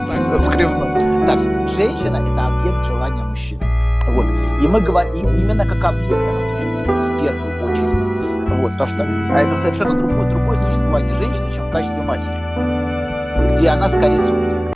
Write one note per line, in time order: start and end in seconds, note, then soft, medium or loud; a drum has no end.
0.00 0.09 D3 medium
0.00 0.95 A3 soft
0.00 0.11 B3 medium
0.00 0.41 D4 soft
0.00 0.94 F#4 soft
0.00 1.96 F#4 medium
0.00 2.00 B4 soft
0.00 3.43 B4 medium
0.00 1.96 F#5 medium
0.09 0.36 F#2 medium
0.09 1.99 D3 soft
0.09 2.01 B3 soft
0.15 0.38 E3 medium
0.15 0.40 C4 medium
0.38 1.96 D2 medium
0.42 0.91 F#3 medium
0.42 0.91 D4 medium
0.95 1.19 A3 medium
0.95 1.18 F#4 medium
1.22 1.98 G3 medium
1.22 1.97 E4 medium
1.98 3.58 B1 medium
1.98 2.03 F#3 soft
1.98 3.61 A3 soft
1.98 3.43 D4 medium
1.98 3.43 A4 medium
1.98 3.62 C#5 soft
2.02 3.60 F#3 medium
2.02 3.63 D4 soft
3.60 5.19 A#1 medium
3.60 5.21 D4 medium
3.60 5.21 G#4 medium
3.60 5.21 E5 medium
4.12 5.21 F3 soft
4.12 5.23 G#3 soft
4.19 5.25 D4 soft
4.19 5.26 E4 soft
4.43 4.81 F4 soft
4.63 4.98 G#4 soft
4.84 5.08 A#4 soft
5.05 5.32 C5 soft
5.21 6.81 A1 medium
5.21 8.45 G3 soft
5.21 8.47 B4 medium
5.21 8.44 E5 medium
5.25 8.49 C3 soft
5.25 8.44 B4 medium
5.32 6.60 E4 medium
6.09 6.84 C4 medium
6.09 6.84 A4 medium
6.59 6.86 B3 soft
6.59 8.47 D4 soft
6.59 8.20 E4 soft
6.85 7.88 E2 medium
6.85 7.63 B3 medium
6.85 7.63 G4 medium
7.68 8.19 A3 medium
7.68 8.18 F#4 medium
7.93 8.18 G2 medium
8.20 8.45 E2 medium
8.20 8.98 A3 soft
8.20 8.98 E4 medium
8.45 9.79 F#2 medium
8.45 9.91 E4 medium
8.45 9.91 F#5 medium
8.96 10.06 G#3 soft
8.96 10.08 A3 soft
9.03 10.10 C3 soft
9.03 10.12 E4 soft
9.29 9.81 E3 medium
9.29 9.80 C4 medium
9.84 11.45 D3 medium
9.84 10.70 B3 medium
9.84 muted upright bass stroke soft
10.08 11.70 B1 medium
10.08 11.71 D4 medium
10.08 14.73 D5 medium
10.61 11.71 G3 soft
10.61 11.72 A3 soft
10.68 11.76 B3 soft
10.68 11.72 D4 soft
10.91 11.56 F4 soft
11.33 11.90 G4 soft
11.71 13.06 E2 medium
11.71 14.73 E3 soft
11.71 13.94 A3 soft
11.71 14.73 D4 medium
11.71 13.38 D4 soft
11.71 14.73 A4 medium
11.71 14.73 F#5 medium
11.71 14.73 F#5 soft
12.57 13.34 D3 medium
12.57 13.34 B3 medium
13.10 13.35 D2 medium
13.36 14.13 B1 medium
13.36 14.19 B3 soft
13.36 13.89 D4 medium
13.36 14.73 E4 soft
13.36 14.73 A4 soft
13.42 13.90 F#3 medium
13.93 14.18 A3 medium
13.93 14.19 F#4 medium
14.16 14.73 E2 medium
14.16 14.71 G4 medium
14.21 14.70 B3 medium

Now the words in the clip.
Так? Вхлебнул. Так, женщина— это объект желания мужчины. Вот. И мы говорим, и именно как объект она существует в первую очередь. Вот. То, что а это совершенно другое, другое существование женщины, чем в качестве матери где она скорее субъект.